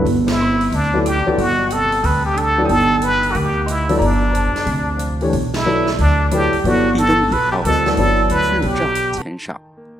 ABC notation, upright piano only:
X:1
M:4/4
L:1/8
Q:"Swing" 1/4=182
K:G
V:1 name="Upright piano"
z4 z [F,B,EAd] z [F,B,EAd] | z6 z [F,B,EAd] | z6 z [F,B,EAd] | z6 z [E,A,DG^c] |
z2 [F,B,EAd] z3 [F,B,EAd] z | [F,B,EAd] z4 z [G,C=F_B_e] [^F,=B,=EAd] | [F,B,EAd]4- [F,B,EAd] z3 |]